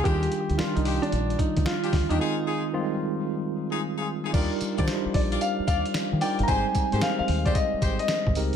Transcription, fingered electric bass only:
X:1
M:4/4
L:1/16
Q:"Swing 16ths" 1/4=112
K:Eb
V:1 name="Fingered electric bass" clef=bass
E,,2 z D,, z C,,2 z B,,,2 z D,, z2 D,, _F,, | z16 | E,, z2 E, z2 B,,,2 z2 E,, z2 E, z G,,, | A,,, z2 A,, z2 E,,2 z2 A,,, z2 A,,, _D,, z |]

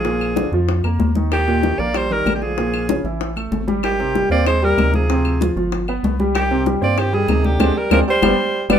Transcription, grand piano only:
X:1
M:4/4
L:1/8
Q:1/4=191
K:Bbmix
V:1 name="Grand piano"
[B,,B,]2 [D,D] [F,F]2 [B,B]2 [E,E]- | [E,E] [B,,B,] [E,E] [B,B]2 [E,E] [D,D]2 | [B,,B,]2 [_D,_D] [=E,=E]2 [=A,=A]2 [G,G]- | [G,G] [C,C] [G,G] [Cc]2 [G,G] [C,E]2 |
[C,C]2 [F,F] [F,F]2 [=B,=B]2 [G,G]- | [G,G] [C,C] [G,G] [Cc]2 [G,G] [C,E]2 | [A,CD] z [A,CD] z [G,=B,D] z2 [G,B,D] |]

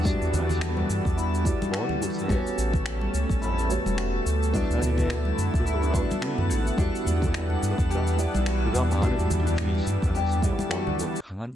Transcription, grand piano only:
X:1
M:4/4
L:1/8
Q:"Swing 16ths" 1/4=107
K:Edor
V:1 name="Grand piano"
[G,EFd]4- [G,EFd] [G,EFd]3 | [B,FGc]4- [B,FGc] [G,B,Fc]3 | [B,EFd]4- [B,EFd] [B,EFd]3 | [G,EFd]4- [G,EFd] [G,Edf]3 |
[G,EFd]4- [G,EFd] [G,Edf]3 |]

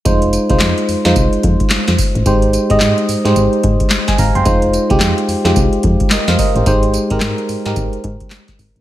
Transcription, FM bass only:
X:1
M:4/4
L:1/16
Q:"Swing 16ths" 1/4=109
K:Fm
V:1 name="FM bass" clef=bass
F,,,3 C,, F,, z F,, F,, C,, z F,, z2 F,, z =A,,, | A,,,3 A,,, A,, z A,, A,, A,,, z A,, z3 A,,, _G,,, | F,,,3 C,, F,, z F,, F,, C,, z F,, z2 F,, z =A,,, | A,,,3 A,,, A,, z A,, A,, A,,, z A,, z3 A,,, =A,,, |]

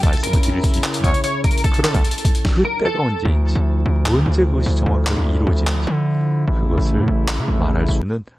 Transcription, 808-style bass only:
X:1
M:4/4
L:1/16
Q:1/4=149
K:Dm
V:1 name="808-style bass" clef=bass
z16 | z16 | D,,3 D,,3 D,,4 D,,4 D,,2 | D,,3 D,,3 D,,4 D,6 |
A,,,3 A,,,2 A,, A,,,3 ^C, A,,,4 A,,,2 |]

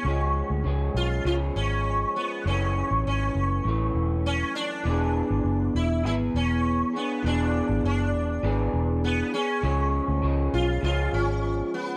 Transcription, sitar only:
X:1
M:4/4
L:1/8
Q:1/4=100
K:C#phr
V:1 name="Sitar"
C3 ^E E C2 B, | C2 C4 C D- | D3 E E C2 B, | D2 D4 B, C- |
C3 ^E E C2 B, |]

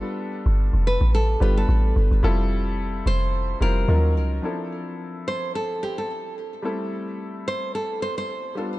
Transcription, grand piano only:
X:1
M:4/4
L:1/8
Q:"Swing 16ths" 1/4=109
K:Ddor
V:1 name="Grand piano"
[G,B,DFA]2 z3 [G,B,DFB]2 z | [G,CEFA]3 z2 [G,CEFc] [F,_G,_D_EF_B]2 | [F,CDEA]8 | [G,A,CEA]6- [G,A,CEA] [G,B,DFA] |]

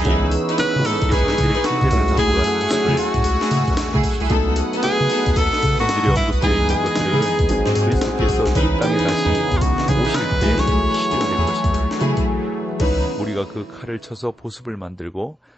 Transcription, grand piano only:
X:1
M:4/4
L:1/16
Q:"Swing 16ths" 1/4=113
K:C#m
V:1 name="Grand piano"
[E,B,CDG]3 z [E,B,CDG]6 z4 [F,A,CE=G^G]2- | [F,A,CE=G^G]2 z2 [F,A,CEG]6 z6 | [F,A,B,DA]3 z [F,A,B,DB]6 z6 | [E,G,B,DG]3 z [E,G,B,DG]4 [F,G,^B,DG]6 z2 |
[E,CDB]6 z4 [E,CDB]4 [F,G,A,EG]2- | [F,G,A,EG]4 z6 [F,A,EG]4 z2 | [E,CDB]2 z12 z2 |]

